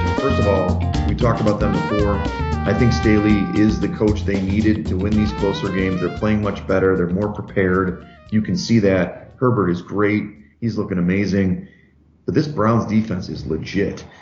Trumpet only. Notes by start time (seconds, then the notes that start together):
Already playing: A#4
0.18 D#5
1.64 G4
1.74 A#4
1.90 D5
2.01 C5
2.15 B4
2.28 A#4
2.42 A4
2.54 G4
5.17 G4
5.29 A4
5.42 A#4
5.55 B4
5.67 C5
5.84 D5
5.96 D#5
6.08 F5
6.21 G5
7.67 A4
7.76 A#4
7.91 D5
8.02 F5
8.17 D#5
8.29 D5
8.43 C5
8.56 A#4
8.72 A4
8.83 A#4
8.96 G4
9.09 A4
9.24 F#4
9.36 G4
9.50 A4
9.62 A#4
9.74 B4
9.85 C5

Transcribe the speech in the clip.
You know, first of all, we talked about them before. I think Staley is the coach they needed to win these closer games. They're playing much better. They're more prepared. You can see that. Herbert is great. He's looking amazing. But this Browns defense is legit.